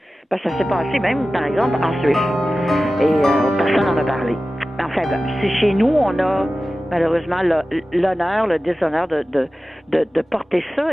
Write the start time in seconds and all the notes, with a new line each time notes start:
0.49 C2 A#4 G5 A#5
0.66 G3
0.79 G4
0.93 G3
1.07 G#3
1.21 G3
1.35 D#4
1.49 G3
1.61 C2 G#4 F5 G#5
1.77 F3
1.90 F4
2.03 F3
2.14 G3 D#5 C6 D#6
2.30 F3
2.43 D#4
2.57 F3
2.68 G2 D#5 C6 D#6
2.84 G3
2.98 G4
3.12 G3
3.24 G2 D5 B5 D6
3.39 G3
3.54 G4
3.69 G3
3.78 C2 G3 D#4 G4 C6
3.83 C5 G5
5.04 C2 G4 G5
5.22 G3
5.38 G4
5.54 G3
5.70 C2
5.86 B3
6.03 D4
6.21 B3
6.35 C2 G2 G3 C4 D#4 G4 D#5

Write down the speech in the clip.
parce que ça s'est passé même, par exemple, en Suisse. Et euh, personne n'en a parlé. Enfin, ben, c'est chez nous, on a malheureusement l'honneur, le déshonneur de, de, de porter ça.